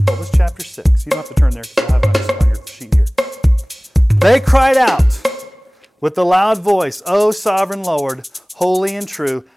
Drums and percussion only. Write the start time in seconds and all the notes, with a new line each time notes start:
0.07 cross-stick, open hi-hat, shaker
0.22 shaker
0.34 kick, shaker
0.47 shaker
0.60 open hi-hat, shaker
0.74 shaker
0.86 kick, shaker
1.00 shaker
1.11 cross-stick, open hi-hat, shaker
1.26 shaker
1.37 kick, shaker
1.51 shaker
1.64 open hi-hat, shaker
1.77 cross-stick, snare, shaker
1.89 kick, shaker
2.03 cross-stick, mid tom, shaker
2.14 cross-stick, snare, open hi-hat, shaker
2.29 cross-stick, shaker
2.41 kick, shaker
2.55 shaker
2.67 open hi-hat, shaker
2.81 shaker
2.92 kick, shaker
3.07 shaker
3.18 cross-stick, open hi-hat, shaker
3.32 shaker
3.44 kick, shaker
3.58 shaker
3.70 open hi-hat, shaker
3.84 shaker
3.96 kick, shaker
4.10 mid tom, shaker
4.21 cross-stick, open hi-hat, shaker
4.36 shaker
4.48 kick, shaker
4.61 shaker
4.74 open hi-hat, shaker
4.87 snare, shaker
4.99 kick, shaker
5.13 shaker
5.25 cross-stick, open hi-hat, shaker
5.39 shaker
6.54 shaker
6.68 shaker
6.81 shaker
6.94 shaker
7.06 shaker
7.20 shaker
7.32 shaker
7.46 shaker
7.58 shaker
7.72 shaker
7.84 shaker
7.98 shaker
8.09 shaker
8.24 shaker
8.35 shaker
8.50 shaker
8.61 shaker
8.75 shaker
8.87 shaker
9.01 shaker
9.13 shaker
9.27 shaker